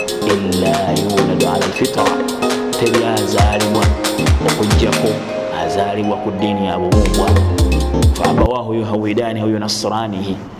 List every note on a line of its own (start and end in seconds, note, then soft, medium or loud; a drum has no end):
0.00 0.97 F4 medium
0.00 0.14 G#4 medium
0.00 0.14 D#5 medium
0.00 0.14 A#5 medium
0.05 0.25 F4 medium
0.05 0.25 G#4 medium
0.05 0.96 C5 medium
0.05 0.96 G5 medium
0.05 open hi-hat loud
0.05 tambourine medium
0.22 0.33 G#3 medium
0.22 0.33 D#4 medium
0.22 0.33 F4 medium
0.22 0.33 G4 medium
0.22 0.33 C5 medium
0.22 tambourine soft
0.30 cross-stick loud
0.30 clap soft
0.30 closed hi-hat medium
0.30 tambourine soft
0.44 0.58 C4 medium
0.44 0.58 A4 medium
0.52 1.90 C4 medium
0.52 open hi-hat loud
0.52 tambourine medium
0.61 1.90 G4 medium
0.66 0.72 D#3 medium
0.66 0.72 A#3 medium
0.66 0.72 C4 medium
0.66 0.72 D4 medium
0.66 0.72 G4 medium
0.66 closed hi-hat soft
0.66 tambourine soft
0.66 claves medium
0.74 clap soft
0.74 closed hi-hat medium
0.74 tambourine soft
0.88 0.99 D#3 medium
0.88 0.99 A#3 medium
0.88 0.99 C4 medium
0.88 0.99 D4 medium
0.88 0.99 A4 medium
0.96 open hi-hat loud
0.96 tambourine medium
1.09 closed hi-hat medium
1.09 tambourine soft
1.18 1.62 D#3 medium
1.18 1.62 A#3 medium
1.18 1.62 C4 medium
1.18 1.62 D4 medium
1.18 1.62 G4 medium
1.18 cross-stick loud
1.18 clap medium
1.18 closed hi-hat medium
1.18 tambourine soft
1.40 1.58 G#4 medium
1.40 1.58 C5 medium
1.40 open hi-hat loud
1.40 tambourine medium
1.40 claves medium
1.54 tambourine soft
1.62 2.73 A#4 medium
1.62 clap medium
1.62 closed hi-hat medium
1.62 tambourine soft
1.67 2.73 F5 medium
1.76 1.91 G#4 medium
1.76 1.91 C5 medium
1.76 claves medium
1.85 open hi-hat loud
1.85 tambourine medium
1.97 2.28 C#4 medium
1.97 2.28 G#4 medium
1.97 2.28 A#4 medium
1.97 2.28 C5 medium
1.97 2.28 F5 loud
1.97 tambourine medium
2.07 2.28 B3 medium
2.07 2.28 G#4 medium
2.07 cross-stick loud
2.07 clap medium
2.07 closed hi-hat medium
2.07 tambourine soft
2.20 cross-stick medium
2.28 3.67 G#4 loud
2.28 open hi-hat loud
2.28 tambourine medium
2.42 2.49 B3 medium
2.42 2.49 F#4 medium
2.42 2.49 G#4 medium
2.42 2.49 A#4 medium
2.42 2.49 D#5 loud
2.42 closed hi-hat soft
2.42 tambourine medium
2.42 claves medium
2.47 2.68 B3 medium
2.47 2.68 G#4 medium
2.47 3.66 A#5 medium
2.47 clap medium
2.47 closed hi-hat medium
2.52 3.67 D#5 medium
2.52 tambourine soft
2.73 2.88 B3 medium
2.73 2.88 F#4 medium
2.73 2.88 G#4 medium
2.73 2.88 A#4 medium
2.73 2.88 D#5 medium
2.73 open hi-hat loud
2.73 tambourine medium
2.86 3.32 D#4 medium
2.86 3.32 F#4 medium
2.86 closed hi-hat medium
2.86 tambourine medium
2.86 claves medium
2.95 cross-stick loud
2.95 clap medium
2.95 closed hi-hat medium
2.95 tambourine soft
3.17 open hi-hat loud
3.17 tambourine medium
3.31 tambourine medium
3.39 4.49 F4 medium
3.39 3.52 C5 medium
3.39 3.52 D#5 loud
3.39 kick medium
3.39 clap medium
3.39 closed hi-hat medium
3.52 claves medium
3.61 3.78 G#4 medium
3.61 3.78 C5 medium
3.61 4.49 C5 medium
3.61 clap medium
3.61 open hi-hat loud
3.61 tambourine loud
3.71 3.86 G#3 medium
3.71 3.86 D#4 medium
3.71 3.86 F4 medium
3.71 3.86 G4 medium
3.71 3.86 C5 medium
3.71 4.50 G5 medium
3.71 tambourine medium
3.83 kick medium
3.83 clap medium
3.83 closed hi-hat medium
3.83 tambourine soft
3.97 4.11 D#4 medium
3.97 4.11 C5 loud
4.05 5.16 C4 medium
4.05 clap medium
4.05 open hi-hat loud
4.05 tambourine loud
4.18 4.25 D#3 medium
4.18 4.25 A#3 medium
4.18 4.25 C4 medium
4.18 4.25 D4 medium
4.18 4.25 G4 medium
4.18 closed hi-hat soft
4.18 tambourine medium
4.18 claves medium
4.27 5.16 G4 medium
4.27 kick loud
4.27 clap medium
4.27 closed hi-hat medium
4.27 tambourine soft
4.41 4.52 D#3 medium
4.41 4.52 A#3 medium
4.41 4.52 C4 medium
4.41 4.52 D4 medium
4.41 4.52 A4 medium
4.41 5.16 D5 medium
4.49 clap medium
4.49 open hi-hat loud
4.49 tambourine loud
4.63 closed hi-hat medium
4.63 tambourine medium
4.71 5.15 D#3 medium
4.71 5.15 A#3 medium
4.71 5.15 C4 medium
4.71 5.15 D4 medium
4.71 5.15 G4 medium
4.71 kick medium
4.71 clap medium
4.71 closed hi-hat medium
4.71 tambourine soft
4.93 5.11 C5 medium
4.93 5.11 D#5 medium
4.93 clap medium
4.93 open hi-hat loud
4.93 tambourine medium
4.93 claves medium
5.06 tambourine medium
5.29 5.44 C5 medium
5.29 5.44 D#5 medium
5.60 5.81 G#4 medium
5.60 5.81 F5 loud
6.04 6.21 D#5 medium
6.04 6.21 F#5 medium
6.39 6.85 B4 medium
6.39 6.85 G#5 medium
6.92 7.22 F1 loud
6.92 7.22 G#3 loud
6.92 7.22 D#4 medium
6.92 7.22 F4 medium
6.92 8.02 F4 medium
6.92 7.22 G4 medium
6.92 7.05 G#4 medium
6.92 7.05 C5 loud
6.92 7.22 C5 loud
6.92 kick loud
6.92 closed hi-hat medium
6.92 crash loud
6.92 tambourine soft
6.97 8.02 C5 medium
7.06 finger snap medium
7.14 7.32 F4 medium
7.14 7.31 G#4 loud
7.14 open hi-hat loud
7.14 tambourine medium
7.24 7.55 F2 medium
7.24 7.39 G#3 medium
7.24 7.39 D#4 medium
7.24 7.39 F4 medium
7.24 7.39 G4 medium
7.24 7.39 C5 medium
7.24 8.02 G5 medium
7.24 tambourine medium
7.28 finger snap soft
7.36 cross-stick loud
7.36 closed hi-hat medium
7.36 tambourine soft
7.50 7.64 C4 medium
7.50 7.64 A4 medium
7.58 8.21 C2 medium
7.58 8.46 C4 medium
7.58 kick medium
7.58 open hi-hat loud
7.58 tambourine loud
7.71 7.78 D#3 medium
7.71 7.78 A#3 medium
7.71 7.78 C4 medium
7.71 7.78 D4 medium
7.71 8.46 G4 loud
7.71 7.78 G4 medium
7.71 closed hi-hat soft
7.71 tambourine medium
7.71 claves medium
7.80 closed hi-hat medium
7.80 tambourine soft
7.94 8.05 D#3 medium
7.94 8.05 A#3 medium
7.94 8.05 C4 medium
7.94 8.05 D4 medium
7.94 8.05 A4 medium
8.02 kick loud
8.02 open hi-hat loud
8.02 tambourine medium
8.15 closed hi-hat medium
8.15 tambourine soft
8.24 8.46 D#3 medium
8.24 8.46 A#3 medium
8.24 8.46 C4 medium
8.24 8.46 D4 medium
8.24 8.46 G4 medium
8.24 cross-stick loud
8.24 closed hi-hat medium
8.24 tambourine soft
8.38 8.46 C2 loud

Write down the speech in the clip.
illa yuladu ala lfitra teri azaalibwa okugjako azaalibwa ku ddiini ya bubumbwa. Faabawahu yuhawidani yunasranihi.